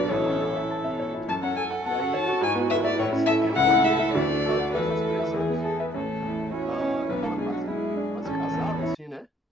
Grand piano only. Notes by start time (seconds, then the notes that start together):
Already playing: B1 B3 F#4 B4
0.11 A1
0.26 C#4
0.41 A4
0.56 E5
0.71 A5
0.84 E5
1.00 C#5
1.14 E4
1.28 F#2
1.43 C#4
1.56 A4
1.70 F#5
1.86 A5
2.00 F#5
2.14 C#5
2.27 F#4
2.41 G#2
2.55 B3
2.71 B4
2.85 E5
2.99 A2
3.12 C#4
3.28 A4
3.42 E5
3.56 C#2
3.71 A3
3.85 A4
3.99 E5
4.15 D2
4.29 A3
4.45 A4
4.59 F#5
4.74 E2
4.89 A3
5.04 A4
5.19 E5
5.34 E2
5.49 B3
5.65 G#4
5.80 E5
5.95 A1
6.23 E2
6.52 E4
6.81 C#4
7.09 B1
7.38 B2
7.67 E4
7.96 D4
8.26 A1
8.53 E2
8.82 E4